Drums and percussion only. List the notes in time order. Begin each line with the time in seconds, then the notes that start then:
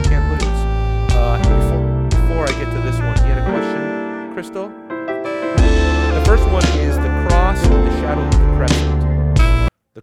0.04 kick, closed hi-hat
0.40 cross-stick, closed hi-hat
1.09 kick, closed hi-hat
1.44 kick, closed hi-hat
2.11 kick, closed hi-hat
2.47 cross-stick, closed hi-hat
3.16 kick, closed hi-hat
5.58 kick, closed hi-hat, crash
6.25 kick, closed hi-hat
6.61 snare, closed hi-hat
7.30 kick, closed hi-hat
7.64 kick, closed hi-hat
8.32 kick, closed hi-hat
8.68 snare, closed hi-hat
9.36 kick, closed hi-hat